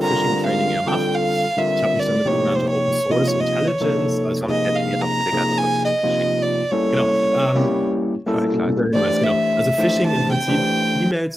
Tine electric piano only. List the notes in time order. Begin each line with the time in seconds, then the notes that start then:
0.03 D3 G3 C4 F4 A#4
0.86 D3 G3 C4 F4 A4
1.57 D3 G3 C4 F4 A#4
2.25 C3 F3 A#3 D#4 G4
3.09 C3 F3 A#3 D#4 F4
3.80 C3 F3 A#3 D#4 A4
4.48 C3 F3 A#3 D#4 G#4
5.32 C3 F3 A#3 D#4 G#4
6.03 C3 F3 A#3 D#4 F4
6.71 G3 A#3 C#4 E4 A4
7.54 G3 A#3 C#4 E4 G4
8.26 G3 A#3 C#4 E4 A4
8.95 E3 A3 D4 G4 C5
9.78 E3 A3 D4 G4 C5
10.48 E3 A3 D4 G4 C5